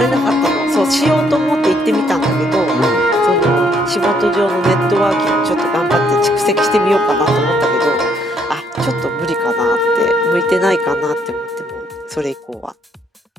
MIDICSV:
0, 0, Header, 1, 4, 480
1, 0, Start_track
1, 0, Tempo, 598802
1, 843, Time_signature, 4, 2, 24, 8
1, 3726, Tempo, 642398
1, 5166, Tempo, 710900
1, 6126, Tempo, 772201
1, 6606, Tempo, 794702
1, 9327, End_track
2, 0, Start_track
2, 0, Title_t, "Horsehead fiddle"
2, 0, Program_c, 0, 110
2, 0, Note_on_c, 0, 65, 106
2, 104, Note_on_c, 0, 61, 95
2, 116, Note_off_c, 0, 65, 0
2, 345, Note_on_c, 0, 63, 88
2, 357, Note_off_c, 0, 61, 0
2, 591, Note_on_c, 0, 61, 97
2, 603, Note_off_c, 0, 63, 0
2, 815, Note_off_c, 0, 61, 0
2, 819, Note_on_c, 0, 63, 99
2, 1053, Note_off_c, 0, 63, 0
2, 1062, Note_on_c, 0, 63, 104
2, 1537, Note_on_c, 0, 61, 86
2, 1549, Note_off_c, 0, 63, 0
2, 1783, Note_on_c, 0, 63, 92
2, 1795, Note_off_c, 0, 61, 0
2, 2257, Note_on_c, 0, 70, 96
2, 2269, Note_off_c, 0, 63, 0
2, 2501, Note_on_c, 0, 68, 106
2, 2513, Note_off_c, 0, 70, 0
2, 2742, Note_off_c, 0, 68, 0
2, 2747, Note_on_c, 0, 65, 102
2, 3088, Note_off_c, 0, 65, 0
2, 3104, Note_on_c, 0, 65, 87
2, 3333, Note_off_c, 0, 65, 0
2, 3338, Note_on_c, 0, 65, 87
2, 3575, Note_off_c, 0, 65, 0
2, 3585, Note_on_c, 0, 65, 97
2, 3934, Note_on_c, 0, 63, 102
2, 3945, Note_off_c, 0, 65, 0
2, 4409, Note_on_c, 0, 65, 94
2, 4420, Note_off_c, 0, 63, 0
2, 4659, Note_on_c, 0, 68, 99
2, 4670, Note_off_c, 0, 65, 0
2, 5027, Note_off_c, 0, 68, 0
2, 5031, Note_on_c, 0, 68, 87
2, 5146, Note_off_c, 0, 68, 0
2, 5151, Note_on_c, 0, 68, 91
2, 5631, Note_on_c, 0, 69, 89
2, 5642, Note_off_c, 0, 68, 0
2, 5760, Note_off_c, 0, 69, 0
2, 5760, Note_on_c, 0, 70, 89
2, 6361, Note_off_c, 0, 70, 0
2, 6606, Note_on_c, 0, 70, 94
2, 8687, Note_off_c, 0, 70, 0
2, 9327, End_track
3, 0, Start_track
3, 0, Title_t, "Pipa"
3, 0, Program_c, 1, 105
3, 0, Note_on_c, 1, 65, 109
3, 81, Note_off_c, 1, 65, 0
3, 125, Note_on_c, 1, 58, 70
3, 133, Note_on_c, 1, 65, 75
3, 221, Note_off_c, 1, 58, 0
3, 225, Note_off_c, 1, 65, 0
3, 242, Note_on_c, 1, 58, 78
3, 252, Note_on_c, 1, 65, 95
3, 339, Note_off_c, 1, 58, 0
3, 344, Note_off_c, 1, 65, 0
3, 359, Note_on_c, 1, 58, 95
3, 368, Note_on_c, 1, 65, 109
3, 553, Note_off_c, 1, 58, 0
3, 558, Note_off_c, 1, 65, 0
3, 598, Note_on_c, 1, 58, 81
3, 608, Note_on_c, 1, 65, 88
3, 793, Note_off_c, 1, 58, 0
3, 798, Note_off_c, 1, 65, 0
3, 831, Note_on_c, 1, 58, 85
3, 843, Note_on_c, 1, 65, 100
3, 1029, Note_off_c, 1, 58, 0
3, 1035, Note_off_c, 1, 65, 0
3, 1072, Note_on_c, 1, 58, 71
3, 1082, Note_on_c, 1, 65, 68
3, 1269, Note_off_c, 1, 58, 0
3, 1274, Note_off_c, 1, 65, 0
3, 1312, Note_on_c, 1, 58, 95
3, 1320, Note_on_c, 1, 65, 101
3, 1509, Note_off_c, 1, 58, 0
3, 1512, Note_off_c, 1, 65, 0
3, 1550, Note_on_c, 1, 58, 73
3, 1560, Note_on_c, 1, 65, 73
3, 1652, Note_off_c, 1, 58, 0
3, 1656, Note_off_c, 1, 65, 0
3, 1667, Note_on_c, 1, 58, 70
3, 1680, Note_on_c, 1, 65, 69
3, 1770, Note_off_c, 1, 58, 0
3, 1776, Note_off_c, 1, 65, 0
3, 1782, Note_on_c, 1, 58, 96
3, 1793, Note_on_c, 1, 65, 107
3, 1983, Note_off_c, 1, 58, 0
3, 1988, Note_off_c, 1, 65, 0
3, 2021, Note_on_c, 1, 58, 80
3, 2032, Note_on_c, 1, 65, 86
3, 2127, Note_off_c, 1, 58, 0
3, 2132, Note_off_c, 1, 65, 0
3, 2149, Note_on_c, 1, 58, 89
3, 2159, Note_on_c, 1, 65, 92
3, 2250, Note_off_c, 1, 58, 0
3, 2255, Note_off_c, 1, 65, 0
3, 2261, Note_on_c, 1, 58, 94
3, 2271, Note_on_c, 1, 65, 119
3, 2462, Note_off_c, 1, 58, 0
3, 2467, Note_off_c, 1, 65, 0
3, 2504, Note_on_c, 1, 58, 82
3, 2514, Note_on_c, 1, 65, 80
3, 2703, Note_off_c, 1, 58, 0
3, 2708, Note_off_c, 1, 65, 0
3, 2744, Note_on_c, 1, 49, 90
3, 2755, Note_on_c, 1, 56, 99
3, 2943, Note_off_c, 1, 49, 0
3, 2948, Note_off_c, 1, 56, 0
3, 2983, Note_on_c, 1, 49, 74
3, 2993, Note_on_c, 1, 56, 80
3, 3183, Note_off_c, 1, 49, 0
3, 3188, Note_off_c, 1, 56, 0
3, 3227, Note_on_c, 1, 49, 90
3, 3239, Note_on_c, 1, 56, 110
3, 3427, Note_off_c, 1, 49, 0
3, 3433, Note_off_c, 1, 56, 0
3, 3472, Note_on_c, 1, 49, 74
3, 3483, Note_on_c, 1, 56, 68
3, 3575, Note_off_c, 1, 49, 0
3, 3581, Note_off_c, 1, 56, 0
3, 3595, Note_on_c, 1, 49, 72
3, 3606, Note_on_c, 1, 56, 67
3, 3698, Note_off_c, 1, 49, 0
3, 3703, Note_off_c, 1, 56, 0
3, 3718, Note_on_c, 1, 49, 95
3, 3728, Note_on_c, 1, 56, 96
3, 3908, Note_off_c, 1, 49, 0
3, 3912, Note_off_c, 1, 56, 0
3, 3952, Note_on_c, 1, 49, 67
3, 3962, Note_on_c, 1, 56, 82
3, 4048, Note_off_c, 1, 49, 0
3, 4053, Note_off_c, 1, 56, 0
3, 4072, Note_on_c, 1, 49, 82
3, 4081, Note_on_c, 1, 56, 98
3, 4167, Note_off_c, 1, 49, 0
3, 4172, Note_off_c, 1, 56, 0
3, 4188, Note_on_c, 1, 49, 95
3, 4199, Note_on_c, 1, 56, 103
3, 4380, Note_off_c, 1, 49, 0
3, 4385, Note_off_c, 1, 56, 0
3, 4424, Note_on_c, 1, 49, 67
3, 4432, Note_on_c, 1, 56, 81
3, 4620, Note_off_c, 1, 49, 0
3, 4624, Note_off_c, 1, 56, 0
3, 4664, Note_on_c, 1, 56, 96
3, 4674, Note_on_c, 1, 63, 93
3, 4864, Note_off_c, 1, 56, 0
3, 4868, Note_off_c, 1, 63, 0
3, 4909, Note_on_c, 1, 56, 63
3, 4920, Note_on_c, 1, 63, 67
3, 5113, Note_off_c, 1, 56, 0
3, 5118, Note_off_c, 1, 63, 0
3, 5162, Note_on_c, 1, 56, 93
3, 5170, Note_on_c, 1, 63, 103
3, 5349, Note_off_c, 1, 56, 0
3, 5353, Note_off_c, 1, 63, 0
3, 5395, Note_on_c, 1, 56, 61
3, 5404, Note_on_c, 1, 63, 67
3, 5490, Note_off_c, 1, 56, 0
3, 5495, Note_off_c, 1, 63, 0
3, 5509, Note_on_c, 1, 56, 63
3, 5519, Note_on_c, 1, 63, 77
3, 5608, Note_off_c, 1, 56, 0
3, 5612, Note_off_c, 1, 63, 0
3, 5630, Note_on_c, 1, 58, 98
3, 5638, Note_on_c, 1, 65, 103
3, 5826, Note_off_c, 1, 58, 0
3, 5830, Note_off_c, 1, 65, 0
3, 5871, Note_on_c, 1, 58, 73
3, 5879, Note_on_c, 1, 65, 86
3, 5973, Note_off_c, 1, 58, 0
3, 5977, Note_off_c, 1, 65, 0
3, 5995, Note_on_c, 1, 58, 85
3, 6004, Note_on_c, 1, 65, 95
3, 6099, Note_off_c, 1, 58, 0
3, 6103, Note_off_c, 1, 65, 0
3, 6121, Note_on_c, 1, 58, 90
3, 6129, Note_on_c, 1, 65, 109
3, 6312, Note_off_c, 1, 58, 0
3, 6316, Note_off_c, 1, 65, 0
3, 6357, Note_on_c, 1, 58, 90
3, 6365, Note_on_c, 1, 65, 99
3, 6554, Note_off_c, 1, 58, 0
3, 6558, Note_off_c, 1, 65, 0
3, 6593, Note_on_c, 1, 58, 71
3, 6623, Note_on_c, 1, 65, 87
3, 8674, Note_off_c, 1, 58, 0
3, 8703, Note_off_c, 1, 65, 0
3, 9327, End_track
4, 0, Start_track
4, 0, Title_t, "Frame drum"
4, 366, Note_on_c, 9, 64, 59
4, 446, Note_off_c, 9, 64, 0
4, 611, Note_on_c, 9, 64, 24
4, 691, Note_off_c, 9, 64, 0
4, 845, Note_on_c, 9, 64, 70
4, 925, Note_off_c, 9, 64, 0
4, 1090, Note_on_c, 9, 64, 26
4, 1170, Note_off_c, 9, 64, 0
4, 1325, Note_on_c, 9, 64, 67
4, 1405, Note_off_c, 9, 64, 0
4, 1570, Note_on_c, 9, 64, 21
4, 1651, Note_off_c, 9, 64, 0
4, 1806, Note_on_c, 9, 64, 73
4, 1886, Note_off_c, 9, 64, 0
4, 2280, Note_on_c, 9, 64, 69
4, 2360, Note_off_c, 9, 64, 0
4, 2530, Note_on_c, 9, 64, 32
4, 2610, Note_off_c, 9, 64, 0
4, 2766, Note_on_c, 9, 64, 90
4, 2847, Note_off_c, 9, 64, 0
4, 3009, Note_on_c, 9, 64, 28
4, 3089, Note_off_c, 9, 64, 0
4, 3242, Note_on_c, 9, 64, 77
4, 3323, Note_off_c, 9, 64, 0
4, 3492, Note_on_c, 9, 64, 24
4, 3572, Note_off_c, 9, 64, 0
4, 3731, Note_on_c, 9, 64, 86
4, 3806, Note_off_c, 9, 64, 0
4, 4198, Note_on_c, 9, 64, 68
4, 4273, Note_off_c, 9, 64, 0
4, 4432, Note_on_c, 9, 64, 26
4, 4507, Note_off_c, 9, 64, 0
4, 4668, Note_on_c, 9, 64, 79
4, 4742, Note_off_c, 9, 64, 0
4, 4918, Note_on_c, 9, 64, 27
4, 4993, Note_off_c, 9, 64, 0
4, 5166, Note_on_c, 9, 64, 65
4, 5233, Note_off_c, 9, 64, 0
4, 5404, Note_on_c, 9, 64, 23
4, 5471, Note_off_c, 9, 64, 0
4, 5638, Note_on_c, 9, 64, 88
4, 5706, Note_off_c, 9, 64, 0
4, 5883, Note_on_c, 9, 64, 61
4, 5951, Note_off_c, 9, 64, 0
4, 6133, Note_on_c, 9, 64, 65
4, 6196, Note_off_c, 9, 64, 0
4, 6366, Note_on_c, 9, 64, 24
4, 6428, Note_off_c, 9, 64, 0
4, 6609, Note_on_c, 9, 64, 76
4, 6669, Note_off_c, 9, 64, 0
4, 9327, End_track
0, 0, End_of_file